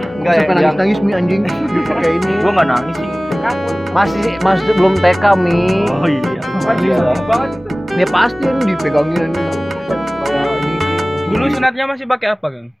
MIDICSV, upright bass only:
0, 0, Header, 1, 2, 480
1, 0, Start_track
1, 0, Key_signature, 3, "major"
1, 0, Tempo, 365186
1, 41, Time_signature, 4, 2, 24, 8
1, 15321, End_track
2, 0, Start_track
2, 0, Title_t, "Upright bass"
2, 0, Program_c, 0, 32
2, 0, Note_on_c, 0, 40, 74
2, 679, Note_off_c, 0, 40, 0
2, 754, Note_on_c, 0, 35, 76
2, 1427, Note_off_c, 0, 35, 0
2, 1474, Note_on_c, 0, 33, 78
2, 2602, Note_off_c, 0, 33, 0
2, 2672, Note_on_c, 0, 40, 85
2, 3346, Note_off_c, 0, 40, 0
2, 3393, Note_on_c, 0, 37, 81
2, 4520, Note_off_c, 0, 37, 0
2, 4588, Note_on_c, 0, 42, 86
2, 5263, Note_off_c, 0, 42, 0
2, 5308, Note_on_c, 0, 35, 81
2, 6437, Note_off_c, 0, 35, 0
2, 6508, Note_on_c, 0, 42, 90
2, 7182, Note_off_c, 0, 42, 0
2, 7234, Note_on_c, 0, 33, 86
2, 8359, Note_off_c, 0, 33, 0
2, 8437, Note_on_c, 0, 38, 78
2, 9106, Note_off_c, 0, 38, 0
2, 9150, Note_on_c, 0, 31, 84
2, 10276, Note_off_c, 0, 31, 0
2, 10354, Note_on_c, 0, 35, 86
2, 11025, Note_off_c, 0, 35, 0
2, 11075, Note_on_c, 0, 37, 78
2, 12199, Note_off_c, 0, 37, 0
2, 12279, Note_on_c, 0, 42, 94
2, 12725, Note_off_c, 0, 42, 0
2, 12760, Note_on_c, 0, 37, 66
2, 12982, Note_off_c, 0, 37, 0
2, 12991, Note_on_c, 0, 35, 79
2, 14118, Note_off_c, 0, 35, 0
2, 14197, Note_on_c, 0, 42, 92
2, 14868, Note_off_c, 0, 42, 0
2, 14909, Note_on_c, 0, 40, 86
2, 15321, Note_off_c, 0, 40, 0
2, 15321, End_track
0, 0, End_of_file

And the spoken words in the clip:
Enggak, sampai yang- nangis nangis mi anjing dipakai ini. Gua nggak nangis sih. Di kaput. Masih masih belum TK mi. Oh iya. lu Anjing Iya. sakit banget itu. Ya pasti ini dipegangin ini nak. kayak ini Dulu di- sunatnya masih pakai apa, Kang?